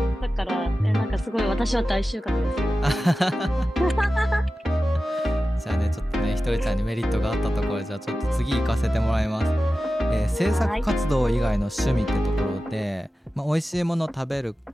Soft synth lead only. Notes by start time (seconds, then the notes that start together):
1.40 C5
1.69 A#4
1.85 C5
2.29 A#4
2.44 C5
2.59 G#4
3.48 C5
3.77 C5
4.07 E5
4.23 E5
4.67 D#5
4.82 C#5
4.96 D#5
6.15 C5
6.45 A#4
6.60 C5
7.04 A#4
7.20 C5
7.34 G#4
8.23 C5
8.53 C5
8.82 E5
8.98 E5
9.42 D#5
9.57 C#5
9.72 D#5
10.31 A#4
10.90 C5
11.20 A#4
11.35 C5
11.79 A#4
11.95 C5
12.09 G#4